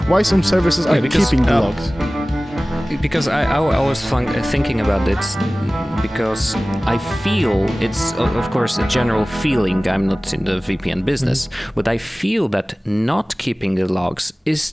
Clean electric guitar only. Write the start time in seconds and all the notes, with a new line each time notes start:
Already playing: A2 A3
0.29 G2 G3
0.58 D3 D4
1.14 B2 B3
1.43 E2 E3
2.00 D3 D4
2.57 E2 E3
3.42 E3 E4
3.70 A2 A3
4.26 D3 D4
4.83 C3 C4
5.12 G3 G4
5.68 E3 E4
5.96 A2 A3
6.53 G2 G3
6.81 E3 E4
7.10 G3 G4
7.37 A2 A3
7.95 E3 E4
8.23 E3 G#3 B3 E4
8.79 E3 G#3 B3
8.83 E4